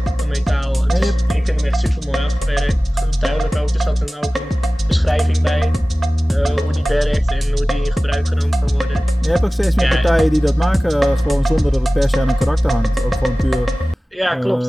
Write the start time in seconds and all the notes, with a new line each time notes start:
Already playing: A#1
0.06 kick, low woodblock, shaker
0.19 open hi-hat
0.35 shaker
0.47 A#1, kick, low woodblock, shaker
0.63 shaker
0.75 open hi-hat
0.90 low woodblock, shaker
1.02 cross-stick, shaker
1.18 shaker
1.30 kick, open hi-hat, low woodblock
1.45 A#1, shaker
1.59 shaker
1.73 low woodblock, shaker
1.86 kick, open hi-hat
2.02 shaker
2.14 cross-stick, low woodblock, shaker
2.30 shaker
2.41 F1, open hi-hat
2.57 low woodblock, shaker
2.69 kick, shaker
2.85 shaker
2.97 open hi-hat, low woodblock
3.13 shaker
3.25 cross-stick, shaker
3.40 low woodblock, shaker
3.52 kick, open hi-hat
3.67 A#1, shaker
3.80 low woodblock, shaker
3.96 shaker
4.08 open hi-hat
4.23 kick, low woodblock, shaker
4.35 cross-stick, shaker
4.51 kick, shaker
4.63 A#1, open hi-hat, low woodblock
4.78 G#1, shaker
4.91 D#2, kick, shaker
5.07 shaker
5.19 open hi-hat, low woodblock
5.35 shaker
5.47 cross-stick, shaker
5.62 low woodblock, shaker
5.74 kick, open hi-hat
5.90 D#2, shaker
6.02 low woodblock, shaker
6.18 shaker
6.30 kick, open hi-hat
6.45 low woodblock, shaker
6.58 cross-stick, shaker
6.74 shaker
6.86 D#1, open hi-hat, low woodblock
7.01 shaker
7.13 kick, shaker
7.29 low woodblock, shaker
7.41 open hi-hat
7.57 shaker
7.69 cross-stick, low woodblock, shaker
7.85 shaker
7.97 kick, open hi-hat
8.12 D#2, low woodblock, shaker
8.26 shaker
8.41 shaker
8.53 A#1, open hi-hat, low woodblock
8.67 kick, shaker
8.80 cross-stick, shaker
8.95 kick, low woodblock, shaker
9.08 open hi-hat
9.24 shaker
9.35 A#1, kick, low woodblock, shaker
9.52 shaker
9.63 open hi-hat
9.79 low woodblock, shaker
9.91 cross-stick, shaker
10.07 shaker
10.19 kick, open hi-hat, low woodblock
10.34 A#1, shaker
10.47 shaker
10.62 low woodblock, shaker
10.74 kick, open hi-hat
10.90 shaker
11.02 cross-stick, low woodblock, shaker
11.18 shaker
11.30 F1, open hi-hat
11.45 low woodblock, shaker
11.58 kick, shaker
11.74 shaker
11.86 open hi-hat, low woodblock
12.02 shaker
12.14 cross-stick, shaker
12.29 low woodblock, shaker
12.41 kick, open hi-hat
12.56 A#1, shaker
12.69 F1, cross-stick, low woodblock, shaker
12.85 cross-stick, shaker
12.97 cross-stick, open hi-hat
13.12 kick, cross-stick, low woodblock, shaker
13.25 cross-stick, shaker
13.40 kick, shaker
13.52 F1, cross-stick, open hi-hat, low woodblock
13.68 cross-stick, shaker
13.80 D#2